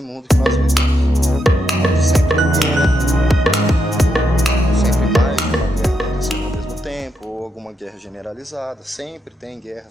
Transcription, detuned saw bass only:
0.30 1.36 C#2 medium
1.46 1.91 F#2 medium
1.92 2.86 E2 medium
2.84 3.47 B1 loud
3.46 3.99 G#2 medium
4.00 5.06 B1 loud
5.15 5.60 D#2 medium
5.61 6.55 F#1 medium
6.54 7.17 E1 loud
7.15 7.24 A#1 medium
7.23 7.45 E1 medium
7.46 7.68 F#1 loud

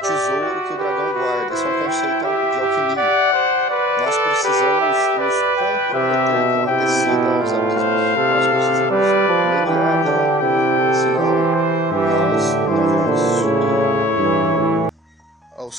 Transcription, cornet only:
0.04 0.51 D5 medium
0.78 1.48 B4 medium
1.50 1.89 C5 medium
1.88 2.24 G5 medium
2.24 2.96 E5 medium
2.97 3.70 F#5 medium
3.70 4.43 D5 medium
4.44 4.80 B4 medium
4.81 5.20 E5 medium
5.19 5.56 D5 medium
5.57 5.93 G5 medium
5.94 6.67 E5 medium
6.67 7.15 G5 medium
7.42 8.87 F5 medium
8.91 9.64 D5 medium
9.65 10.39 G5 medium
10.40 11.14 G5 medium
11.16 11.90 C5 medium
11.91 12.69 E5 medium
12.67 13.45 C5 medium
13.43 14.89 C#5 medium

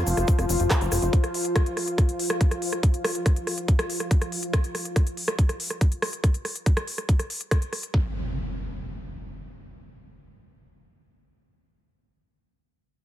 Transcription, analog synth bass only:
0.07 0.14 F1 loud
0.17 0.25 F1 medium
0.39 0.46 F1 medium
0.49 0.57 F1 loud
0.60 0.67 F1 medium
0.81 0.89 F#1 medium
0.92 0.99 F1 loud
1.02 1.10 F1 medium

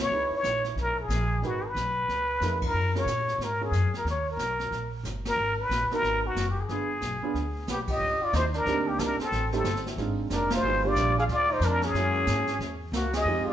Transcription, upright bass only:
0.10 0.29 C#2 medium
0.30 muted upright bass stroke soft
0.43 0.75 A#1 medium
0.76 1.08 B1 medium
1.08 1.41 A#1 medium
1.42 1.74 G#1 medium
1.75 2.07 B1 medium
2.08 2.40 C#2 medium
2.41 2.73 F2 medium
2.74 3.05 F#2 medium
3.06 3.38 A#2 medium
3.38 3.71 G#2 medium
3.71 3.91 F#2 medium
3.92 muted upright bass stroke soft
4.04 4.37 D#2 medium
4.37 4.70 B1 medium
4.71 5.03 A#1 medium
5.03 5.36 G1 medium
5.36 5.69 G#1 medium
5.69 5.89 A#1 medium
5.90 muted upright bass stroke soft
6.02 6.35 G#1 medium
6.35 6.68 F#1 medium
6.69 7.00 G1 medium
7.01 7.20 B1 medium
7.22 muted upright bass stroke soft
7.34 7.66 D2 medium
7.67 7.99 B1 medium
8.00 8.19 C2 medium
8.20 muted upright bass stroke soft
8.33 8.65 D#2 medium
8.66 8.98 D2 medium
8.99 9.18 C2 medium
9.19 muted upright bass stroke soft
9.31 9.64 A1 medium
9.64 9.97 G1 medium
9.97 10.29 G#1 medium
10.30 10.62 F1 medium
10.63 10.94 G1 medium
10.95 11.27 A#1 medium
11.28 11.60 D2 medium
11.60 11.93 F2 medium
11.94 12.26 F#2 medium
12.27 12.58 G#2 medium
12.59 12.91 E2 medium
12.92 13.24 C#2 medium
13.25 13.44 F2 medium
13.46 muted upright bass stroke soft

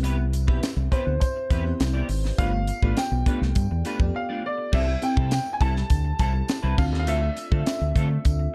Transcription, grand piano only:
0.92 1.19 C5 medium
1.20 2.42 C5 medium
2.38 2.99 F5 loud
2.98 4.40 G5 medium
4.16 4.45 F5 medium
4.46 4.75 D5 medium
4.74 5.04 E5 medium
5.03 5.30 G5 medium
5.32 5.55 G5 medium
5.53 5.60 G#5 medium
5.61 6.18 A5 loud
6.20 6.80 A5 medium
6.78 6.83 F5 medium
6.99 7.07 F5 medium
7.08 8.54 E5 medium

